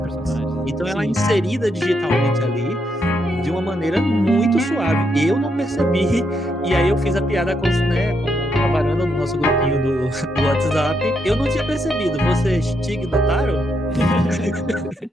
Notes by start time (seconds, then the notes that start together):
Already playing: C#2 C4 D#4 G4 G#4
0.25 D#2
1.16 F2 G#2 D#3 G#3 C4
1.82 F4
2.09 A#2 F3 G#3 C#4 F4 G#4 C5
3.02 F2 A#2 F3 G#3 C#4
3.30 F#4
3.96 G2 D#4
4.27 A#3
4.58 C#4
4.85 G#2 A#2 F3 G#3 C#4
5.77 F2 G#3 C#4 F4 G#4 C5
6.71 C#2 A#2 F3 G#3 C#4
7.63 A#1 F4
7.96 A#4
8.27 G#4
8.52 G#1 A#2 F3 G#3 C#4 F4
9.44 F1 F3 G#3 C4 D#4 G4 G#4 D#5
10.36 G1 F3 C4 D#4 G#4 D#5
10.55 C5
10.71 D#5
10.85 D#5
11.01 C5
11.16 D#5
11.28 G#1 D#5
11.46 C5
11.59 D#5
11.90 D#5
12.19 A#1 F3 C4 D#4 G#4
13.11 C2 G#3 C4 D#4 G4 G#4 D#5
14.01 F2 F3 C4 D#4 G#4